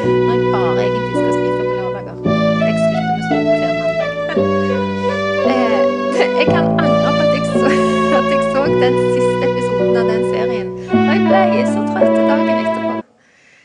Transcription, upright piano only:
\new Staff \with { instrumentName = "Upright piano" } { \time 6/8 \key b \minor \tempo 4. = 55 << { r2. | r2. | r2. | r2. |
r2. | r8 d''4 cis''4. | } \\ { b,,4. <d' fis' d''>4. | a,,4. <d' a' e''>4. | g,4. <b b' e''>4. | a,,4. <a fis' cis''>4. |
b,,4. <fis fis' d''>4. | a,4. <a e' e''>4. | } >> }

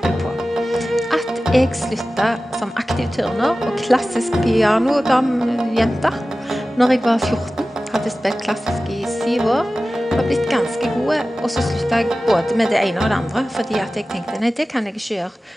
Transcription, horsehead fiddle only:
\new Staff \with { instrumentName = "Horsehead fiddle" } { \time 4/4 \key bes \minor \tempo 4 = 83 bes'2. r4 | r8 bes'8 aes'8 f'4~ f'16 ees'8. des'8 | des'2. r4 | r8 bes'8 aes'8 bes'4. aes'8 bes'8~ |
bes'2. r4 | }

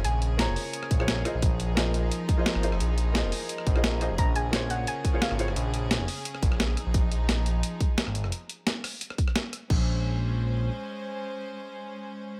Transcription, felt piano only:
\new Staff \with { instrumentName = "Felt piano" } { \time 4/4 \key bes \minor \tempo 4 = 174 r4 <bes f' aes' c'' des''>4.~ <bes f' aes' c'' des''>16 <bes f' aes' c'' des''>8. <bes f' aes' c'' ees''>16 r16 | r4 <bes f' aes' c'' ees''>4.~ <bes f' aes' c'' ees''>16 <bes f' aes' c'' ees''>8. <bes f' aes' c'' ees''>16 r16 | r4 <bes f' aes' c'' ees''>4.~ <bes f' aes' c'' ees''>16 <bes f' aes' c'' ees''>8. <bes f' aes' c'' ees''>16 r16 | r4 <bes f' aes' c'' des''>4.~ <bes f' aes' c'' des''>16 <bes f' aes' c'' des''>8. <bes f' aes' c'' des''>16 r16 |
r1 | r1 | r1 | r1 |
r1 | }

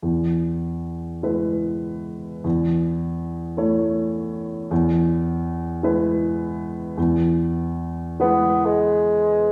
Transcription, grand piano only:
\new Staff \with { instrumentName = "Grand piano" } { \time 6/8 \key e \major \tempo 4. = 51 e,4. <gis e' b'>4. | e,4. <a e' cis''>4. | e,4. <gis e' b'>4. | e,4. <gis e' b'>4. | }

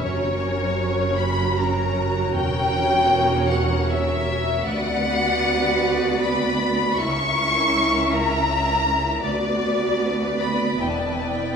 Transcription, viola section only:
\new Staff \with { instrumentName = "Viola section" } { \time 3/4 \key b \minor \tempo 4 = 78 << { fis'2.~ | fis'2. | fis'2. | e'2. |
fis'2 e'4 | } \\ { cis'2. | cis'2. | b2. | cis'2. |
b2. | } >> }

